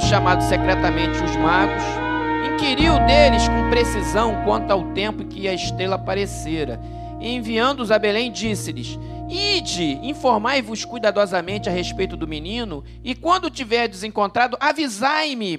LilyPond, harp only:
\new Staff \with { instrumentName = "Harp" } { \time 7/4 \key bes \phrygian \tempo 4 = 149 ces'8 f'8 ees'4 des'8 des'8 ees'8 f'8 ees'4 des'4 r8 ees'8 | bes8 f'8 ees'4 des'8 des'8 ees'8 f'8 ees'4 des'4 r8 f'8 | bes'4 ees'8 f'8 f'8 ees'8 f'8 ees'4 des'4 f'4 ees'8 | bes'4 ees'8 f'8 f'8 ees'8 f'8 ees'4 des'4 f'4 ees'8 |
<bes des' f' bes'>1.~ <bes des' f' bes'>4 | }